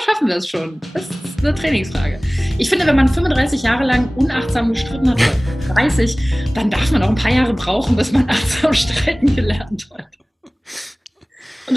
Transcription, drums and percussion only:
0.54 snare medium
0.82 snare medium
0.97 snare medium
1.10 snare medium
1.24 snare medium
1.38 kick loud
1.38 closed hi-hat medium
1.67 snare soft
1.67 closed hi-hat medium
1.95 snare loud
1.95 closed hi-hat medium
2.23 kick medium
2.23 snare soft
2.23 closed hi-hat medium
2.51 kick loud
2.51 closed hi-hat medium
2.79 closed hi-hat medium
3.07 kick medium
3.07 snare soft
3.07 closed hi-hat medium
3.35 kick loud
3.35 closed hi-hat medium
3.64 closed hi-hat medium
3.92 snare medium
3.92 closed hi-hat medium
4.21 kick medium
4.21 closed hi-hat medium
4.49 kick loud
4.49 snare soft
4.49 closed hi-hat medium
4.77 closed hi-hat soft
5.05 kick medium
5.05 snare soft
5.05 closed hi-hat medium
5.33 kick loud
5.33 closed hi-hat medium
5.62 closed hi-hat soft
5.90 snare medium
5.90 closed hi-hat medium
6.18 kick medium
6.18 closed hi-hat medium
6.46 kick medium
6.46 closed hi-hat medium
6.74 closed hi-hat soft
7.03 kick medium
7.03 closed hi-hat medium
7.31 kick loud
7.31 closed hi-hat medium
7.59 snare soft
7.59 closed hi-hat medium
7.87 snare medium
7.87 closed hi-hat medium
8.15 kick medium
8.15 snare soft
8.15 closed hi-hat medium
8.44 kick loud
8.44 closed hi-hat medium
8.72 closed hi-hat soft
9.00 kick medium
9.00 closed hi-hat medium
9.28 kick medium
9.28 snare medium
9.28 ride bell medium

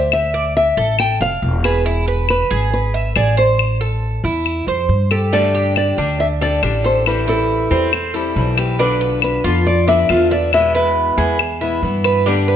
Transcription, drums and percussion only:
0.12 claves medium
0.99 claves medium
1.64 claves medium
2.29 claves medium
3.16 claves medium
3.59 claves medium
4.46 claves medium
5.11 claves medium
5.76 claves medium
6.63 claves medium
7.06 claves medium
7.93 claves medium
8.58 claves medium
9.22 claves medium
10.09 claves medium
10.53 claves medium
11.39 claves medium
12.04 claves medium

